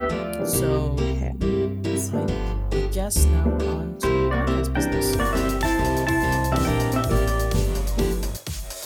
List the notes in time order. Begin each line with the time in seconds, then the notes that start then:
Already playing: D2
0.09 D3 F3 A3 B3 D4 F4 G4 D5
0.39 E3 G3 A#3 C4 D4
0.53 C2 C3 G3 A#3 E4 G4
0.97 C3 G3 A#3 E4 G4
1.41 G2 C3 G3 A#3 E4 G4
1.84 C3 G3 A#3 E4 G4
2.13 F3 G3 A3 B3 D4
2.28 G1 D3 F3 B3 D4 G4
2.71 D3 F3 B3 D4 G4
3.16 D2 D3 F3 B3 D4 G4
3.44 F3 G3 A3 B3 D4
3.59 D3 F3 B3 D4 G4
4.03 C2 C3 G3 A#3 E4 G4 C5
4.31 A#3 F#4 D5
4.47 C3 G3 A#3 C4 E4 G4 E5
4.75 E3 G3 A#3 C4 D4 A#4 G5
4.92 G1 C3 G3 A#3 E4 G4
5.19 A#3 F#4 D5
5.33 C3 G3 A#3 C4 E4 G4 E5
5.63 E4 C5 A5
5.79 C2 C3 G3 A#3 E4 G4
6.07 E4 C5 A5
6.23 C2 C3 G3 A#3 E4 G4
6.52 E3 G3 A#3 C4 D4 G4 E5
6.65 A#1 C3 G3 A#3 D4 E4 G4 A#4 G5
6.93 C4 E5
6.98 G4
7.09 A1 C3 G3 A#3 E4 G4 D5
7.54 G1 D3 F3 G3 A3 B3 D4 G4
7.96 D3 F3 G3 A3 B3 D4 E4 G4